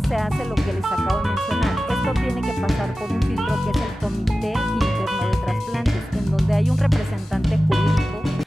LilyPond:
<<
  \new Staff \with { instrumentName = "Clean electric guitar" } { \time 4/4 \key a \major \tempo 4 = 114 r8 fis'4 a'8 cis''16 b'16 cis''16 b'16 a'16 cis''16 b'16 a'16 | fis'8 a'4 fis'8. b'4 r8. | gis'8 b'8 cis''8 b'4. r4 | r2 r8 b'8 fis'4 | }
  \new Staff \with { instrumentName = "Slap bass" } { \clef bass \time 4/4 \key a \major fis,,8 fis,,8 fis,8 r16 e,16 r16 fis,16 r16 e,16 fis,16 r16 b,,16 ais,,16 | b,,8. fis,16 b,8 r16 fis,16 fis,8 fis,,8 r8 a,,8~ | a,,8 a,,8 a,8 r16 gis,16 r16 a,16 r16 b,16 a,16 r16 b,,16 g,,16 | gis,,8. gis,,16 gis,8 r16 b,,16 gis,,8 gis,,8 r8 eis,,8 | }
  \new DrumStaff \with { instrumentName = "Drums" } \drummode { \time 4/4 <hh bd>16 hh16 hho16 hh16 <hc bd sn>16 hh16 hho16 hh16 <hh bd>16 hh16 hho16 hh16 <hc bd sn>16 hh16 hho16 hh16 | <hh bd>16 hh16 hho16 hh16 <hc bd sn>16 hh16 hho16 hh16 <hh bd>16 hh16 hho16 hh16 <hc bd sn>16 hh16 hho16 hh16 | <hh bd>16 hh16 hho16 hh16 <hc bd sn>16 hh16 hho16 hh16 <hh bd>16 hh16 hho16 hh16 <hc bd sn>16 hh16 hho16 hh16 | <hh bd>16 hh16 hho16 hh16 <hc bd sn>16 hh16 hho16 hh16 <bd sn>8 sn16 sn16 <bd sn>8 sn16 sn16 | }
>>